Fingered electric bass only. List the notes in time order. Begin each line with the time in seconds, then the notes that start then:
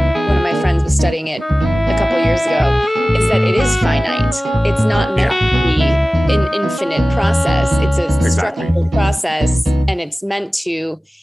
0.28 C#2
0.64 C#2
0.89 C#2
1.51 C#2
1.62 F#1
1.75 G#1
1.87 A1
2.24 A1
2.60 B1
3.09 A1
3.33 A2
3.57 G#1
3.81 A1
4.19 A1
4.54 A1
4.79 A2
4.92 A1
5.16 B1
5.41 A1
5.51 B1
5.64 B1
5.76 C#2
6.13 E2
6.25 C#2
6.98 B1
7.23 E2
7.47 B1
7.72 C#2
8.09 C#2
8.20 E2
8.68 E2
8.93 C#2
9.41 B1
9.66 C#2